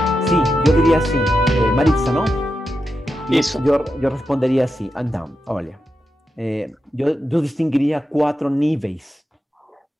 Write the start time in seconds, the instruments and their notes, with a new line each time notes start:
Already playing: upright bass D2, clean electric guitar D3 F#3 A3 D4 F#4 C5, trumpet A4
0.06 closed hi-hat
0.26 upright bass F#1, clean electric guitar A3 D4 F#4 C5, closed hi-hat
0.45 closed hi-hat
0.66 upright bass G1, clean electric guitar G3 B3 D4 F#4, vibraphone G4 B4, trumpet B4, kick, closed hi-hat
0.85 closed hi-hat
1.05 clean electric guitar D4 F#4, trumpet B4, closed hi-hat
1.10 clean electric guitar B3
1.27 upright bass A1, vibraphone B4 D5, closed hi-hat
1.47 upright bass B1, clean electric guitar G3 B3 D4 F#4, vibraphone G4 B4, snare, closed hi-hat
1.86 upright bass B1, clean electric guitar B3 D4, trumpet G4, kick, closed hi-hat
2.06 vibraphone A4 F#5, closed hi-hat
2.26 clean electric guitar G3 B3 D4, kick, closed hi-hat
2.65 upright bass G1, clean electric guitar B3 D4 F#4, vibraphone F#4 A4, closed hi-hat
2.87 closed hi-hat
3.06 upright bass F#1, clean electric guitar G3 B3 D4 F#4, trumpet A4, snare, closed hi-hat
3.27 closed hi-hat
3.45 upright bass F#1, clean electric guitar B3 D4 F#4, vibraphone G4 B4, closed hi-hat
3.66 closed hi-hat
3.86 upright bass D2, clean electric guitar D3 A3 C4 F#4, vibraphone A4 C5, trumpet B4, kick, closed hi-hat
4.08 snare
4.26 clean electric guitar A3 C4 F#4, trumpet A4, closed hi-hat
4.47 upright bass B1, vibraphone B4 D5, closed hi-hat
4.65 upright bass A1, clean electric guitar D3 A3 C4 F#4, vibraphone A4 C5, snare, closed hi-hat
5.06 upright bass C2, clean electric guitar A3 C4, trumpet G4, kick, closed hi-hat
5.26 vibraphone G4 B4, closed hi-hat
5.45 clean electric guitar D3 A3 C4 F#4, kick, closed hi-hat
5.50 trumpet F#4
5.67 closed hi-hat
5.86 upright bass D2, clean electric guitar A3 C4 F#4, vibraphone A4 C5, kick, closed hi-hat
6.06 closed hi-hat
6.27 clean electric guitar D3 A3 C4 F#4, snare, closed hi-hat
6.66 upright bass C2, clean electric guitar C4 F#4, kick, closed hi-hat
6.70 clean electric guitar A3
6.86 closed hi-hat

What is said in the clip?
Sim, eu diria assim, eh, Maritza, não? Isso. Eu, eu responderia assim, então, olha, eh, eu, eu distinguiria quatro níveis